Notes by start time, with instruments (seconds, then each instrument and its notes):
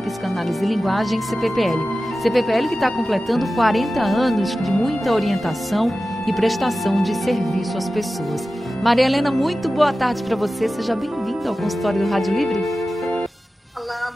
Already playing: grand piano A#1 A#3 D4 G4, cello A#3, viola D4, violin G5
0.42 grand piano A#3 D4 G4
0.85 grand piano C2, viola E4, violin C6
1.28 grand piano A#3 E4 G4
1.70 grand piano A#3 E4 G4
2.10 grand piano A#3 E4 G4, violin A#5
2.53 grand piano A#3 E4 G4
2.94 grand piano A#3 E4 G4
3.35 grand piano F2, cello A3, viola C4, violin A5
3.76 grand piano C4 F4 A4
4.16 grand piano C4 F4 A4
4.58 grand piano D2, violin F5
5.01 grand piano C4 F4 A4
5.45 grand piano C4 F4 A4
5.88 grand piano G2, cello F3, viola A#3, violin A5
6.32 grand piano A#3 F4 G4
6.78 grand piano A#3 F4 G4
7.22 grand piano A#3 F4 G4, violin G5
7.69 grand piano A#3 F4 G4, violin F5
7.77 violin G5
7.86 violin F5
7.95 violin G5
8.03 violin F5
8.12 grand piano A#3 F4 G4, violin G5
8.20 violin F5
8.29 violin G5
8.38 violin F5
8.64 grand piano C2, cello G3, viola C4, violin E5
9.16 grand piano C4 E4 G4
9.64 grand piano C4 E4 G4
10.14 viola C4, grand piano C4 E4 G4
10.63 grand piano C4 E4 G4, viola D4
11.11 grand piano C4 E4 G4, viola E4
11.59 grand piano F2, viola F4, violin A4
13.01 grand piano C4 F4 A4, cello A4, violin F5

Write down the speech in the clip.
Psicanálise e Linguagem, CPPL. CPPL que está completando 40 anos de muita orientação e prestação de serviço às pessoas. Maria Helena, muito boa tarde para você. Seja bem-vinda ao consultório do Rádio Livre. Olá,